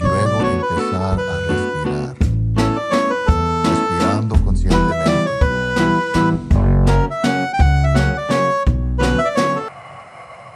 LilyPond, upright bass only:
\new Staff \with { instrumentName = "Upright bass" } { \clef bass \time 3/4 \key b \minor \tempo 4 = 168 b,,2 r4 | fis,2 r4 | a,,2 r4 | e,2 r4 |
e,,2 r4 | b,,2 a,,8 g,,8 | fis,,2 r4 | cis,2 r4 |
b,,2 r4 | }